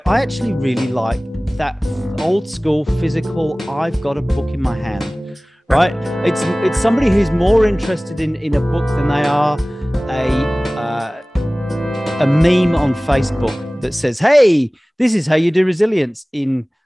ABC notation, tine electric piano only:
X:1
M:4/4
L:1/8
Q:"Swing 16ths" 1/4=85
K:Am
V:1 name="Tine electric piano"
[A,,G,CB] [A,,G,CB]3 z [A,,G,CB]2 z | [B,,G,FA] [B,,G,FA]3 [D,A,Fc] [D,A,Fc]2 z | [A,,G,CB] [A,,G,CB]3 z [A,,G,CB]2 z | [B,,G,FA] [B,,G,FA]3 [D,A,Fc] [D,A,Fc]2 z |
[A,,G,CB] [A,,G,CB]3 z [A,,G,CB]2 z |]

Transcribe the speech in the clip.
I actually really like that old school physical. I've got a book in my hand, right? It's it's somebody who's more interested in in a book than they are a uh, a meme on Facebook that says, "Hey, this is how you do resilience in